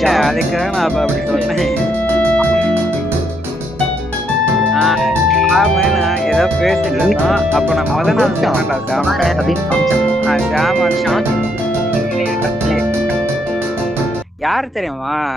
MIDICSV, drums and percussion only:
0, 0, Header, 1, 2, 480
1, 0, Start_track
1, 0, Key_signature, -1, "minor"
1, 0, Tempo, 677966
1, 1248, Time_signature, 4, 2, 24, 8
1, 10071, End_track
2, 0, Start_track
2, 0, Title_t, "Pandeiro"
2, 43, Note_on_c, 9, 54, 66
2, 113, Note_off_c, 9, 54, 0
2, 159, Note_on_c, 9, 54, 59
2, 230, Note_off_c, 9, 54, 0
2, 290, Note_on_c, 9, 54, 86
2, 361, Note_off_c, 9, 54, 0
2, 415, Note_on_c, 9, 54, 32
2, 486, Note_off_c, 9, 54, 0
2, 520, Note_on_c, 9, 54, 59
2, 591, Note_off_c, 9, 54, 0
2, 635, Note_on_c, 9, 54, 49
2, 706, Note_off_c, 9, 54, 0
2, 770, Note_on_c, 9, 54, 81
2, 841, Note_off_c, 9, 54, 0
2, 897, Note_on_c, 9, 54, 31
2, 968, Note_off_c, 9, 54, 0
2, 1000, Note_on_c, 9, 54, 61
2, 1071, Note_off_c, 9, 54, 0
2, 1115, Note_on_c, 9, 54, 57
2, 1186, Note_off_c, 9, 54, 0
2, 1250, Note_on_c, 9, 54, 75
2, 1320, Note_off_c, 9, 54, 0
2, 1375, Note_on_c, 9, 54, 34
2, 1446, Note_off_c, 9, 54, 0
2, 1480, Note_on_c, 9, 54, 64
2, 1551, Note_off_c, 9, 54, 0
2, 1591, Note_on_c, 9, 54, 56
2, 1662, Note_off_c, 9, 54, 0
2, 1724, Note_on_c, 9, 54, 75
2, 1795, Note_off_c, 9, 54, 0
2, 1851, Note_on_c, 9, 54, 34
2, 1921, Note_off_c, 9, 54, 0
2, 1959, Note_on_c, 9, 54, 67
2, 2029, Note_off_c, 9, 54, 0
2, 2075, Note_on_c, 9, 54, 56
2, 2146, Note_off_c, 9, 54, 0
2, 2207, Note_on_c, 9, 54, 88
2, 2278, Note_off_c, 9, 54, 0
2, 2333, Note_on_c, 9, 54, 33
2, 2404, Note_off_c, 9, 54, 0
2, 2438, Note_on_c, 9, 54, 65
2, 2509, Note_off_c, 9, 54, 0
2, 2554, Note_on_c, 9, 54, 49
2, 2625, Note_off_c, 9, 54, 0
2, 2686, Note_on_c, 9, 54, 76
2, 2757, Note_off_c, 9, 54, 0
2, 2811, Note_on_c, 9, 54, 30
2, 2882, Note_off_c, 9, 54, 0
2, 2921, Note_on_c, 9, 54, 63
2, 2992, Note_off_c, 9, 54, 0
2, 3036, Note_on_c, 9, 54, 57
2, 3106, Note_off_c, 9, 54, 0
2, 3170, Note_on_c, 9, 54, 82
2, 3241, Note_off_c, 9, 54, 0
2, 3298, Note_on_c, 9, 54, 33
2, 3369, Note_off_c, 9, 54, 0
2, 3407, Note_on_c, 9, 54, 62
2, 3478, Note_off_c, 9, 54, 0
2, 3520, Note_on_c, 9, 54, 52
2, 3591, Note_off_c, 9, 54, 0
2, 3652, Note_on_c, 9, 54, 73
2, 3723, Note_off_c, 9, 54, 0
2, 3777, Note_on_c, 9, 54, 31
2, 3848, Note_off_c, 9, 54, 0
2, 3886, Note_on_c, 9, 54, 68
2, 3957, Note_off_c, 9, 54, 0
2, 3997, Note_on_c, 9, 54, 53
2, 4068, Note_off_c, 9, 54, 0
2, 4128, Note_on_c, 9, 54, 87
2, 4199, Note_off_c, 9, 54, 0
2, 4256, Note_on_c, 9, 54, 32
2, 4327, Note_off_c, 9, 54, 0
2, 4364, Note_on_c, 9, 54, 61
2, 4435, Note_off_c, 9, 54, 0
2, 4477, Note_on_c, 9, 54, 51
2, 4548, Note_off_c, 9, 54, 0
2, 4608, Note_on_c, 9, 54, 75
2, 4679, Note_off_c, 9, 54, 0
2, 4736, Note_on_c, 9, 54, 31
2, 4807, Note_off_c, 9, 54, 0
2, 4840, Note_on_c, 9, 54, 60
2, 4911, Note_off_c, 9, 54, 0
2, 4952, Note_on_c, 9, 54, 62
2, 5023, Note_off_c, 9, 54, 0
2, 5091, Note_on_c, 9, 54, 78
2, 5161, Note_off_c, 9, 54, 0
2, 5216, Note_on_c, 9, 54, 35
2, 5287, Note_off_c, 9, 54, 0
2, 5322, Note_on_c, 9, 54, 66
2, 5392, Note_off_c, 9, 54, 0
2, 5434, Note_on_c, 9, 54, 56
2, 5505, Note_off_c, 9, 54, 0
2, 5566, Note_on_c, 9, 54, 69
2, 5637, Note_off_c, 9, 54, 0
2, 5694, Note_on_c, 9, 54, 32
2, 5765, Note_off_c, 9, 54, 0
2, 5801, Note_on_c, 9, 54, 70
2, 5872, Note_off_c, 9, 54, 0
2, 5915, Note_on_c, 9, 54, 58
2, 5986, Note_off_c, 9, 54, 0
2, 6048, Note_on_c, 9, 54, 83
2, 6119, Note_off_c, 9, 54, 0
2, 6178, Note_on_c, 9, 54, 31
2, 6248, Note_off_c, 9, 54, 0
2, 6282, Note_on_c, 9, 54, 61
2, 6353, Note_off_c, 9, 54, 0
2, 6396, Note_on_c, 9, 54, 57
2, 6466, Note_off_c, 9, 54, 0
2, 6529, Note_on_c, 9, 54, 80
2, 6600, Note_off_c, 9, 54, 0
2, 6658, Note_on_c, 9, 54, 30
2, 6729, Note_off_c, 9, 54, 0
2, 6767, Note_on_c, 9, 54, 60
2, 6837, Note_off_c, 9, 54, 0
2, 6879, Note_on_c, 9, 54, 59
2, 6950, Note_off_c, 9, 54, 0
2, 7011, Note_on_c, 9, 54, 81
2, 7082, Note_off_c, 9, 54, 0
2, 7137, Note_on_c, 9, 54, 34
2, 7208, Note_off_c, 9, 54, 0
2, 7244, Note_on_c, 9, 54, 63
2, 7314, Note_off_c, 9, 54, 0
2, 7354, Note_on_c, 9, 54, 59
2, 7424, Note_off_c, 9, 54, 0
2, 7486, Note_on_c, 9, 54, 76
2, 7557, Note_off_c, 9, 54, 0
2, 7615, Note_on_c, 9, 54, 31
2, 7686, Note_off_c, 9, 54, 0
2, 7724, Note_on_c, 9, 54, 73
2, 7794, Note_off_c, 9, 54, 0
2, 7838, Note_on_c, 9, 54, 58
2, 7909, Note_off_c, 9, 54, 0
2, 7968, Note_on_c, 9, 54, 79
2, 8039, Note_off_c, 9, 54, 0
2, 8094, Note_on_c, 9, 54, 33
2, 8165, Note_off_c, 9, 54, 0
2, 8198, Note_on_c, 9, 54, 61
2, 8269, Note_off_c, 9, 54, 0
2, 8314, Note_on_c, 9, 54, 55
2, 8385, Note_off_c, 9, 54, 0
2, 8448, Note_on_c, 9, 54, 75
2, 8518, Note_off_c, 9, 54, 0
2, 8574, Note_on_c, 9, 54, 32
2, 8645, Note_off_c, 9, 54, 0
2, 8678, Note_on_c, 9, 54, 67
2, 8748, Note_off_c, 9, 54, 0
2, 8793, Note_on_c, 9, 54, 59
2, 8864, Note_off_c, 9, 54, 0
2, 8926, Note_on_c, 9, 54, 79
2, 8997, Note_off_c, 9, 54, 0
2, 9052, Note_on_c, 9, 54, 34
2, 9123, Note_off_c, 9, 54, 0
2, 9160, Note_on_c, 9, 54, 68
2, 9230, Note_off_c, 9, 54, 0
2, 9273, Note_on_c, 9, 54, 58
2, 9344, Note_off_c, 9, 54, 0
2, 9406, Note_on_c, 9, 54, 71
2, 9477, Note_off_c, 9, 54, 0
2, 9534, Note_on_c, 9, 54, 33
2, 9605, Note_off_c, 9, 54, 0
2, 9641, Note_on_c, 9, 54, 64
2, 9711, Note_off_c, 9, 54, 0
2, 9753, Note_on_c, 9, 54, 57
2, 9823, Note_off_c, 9, 54, 0
2, 9888, Note_on_c, 9, 54, 82
2, 9959, Note_off_c, 9, 54, 0
2, 10014, Note_on_c, 9, 54, 31
2, 10071, Note_off_c, 9, 54, 0
2, 10071, End_track
0, 0, End_of_file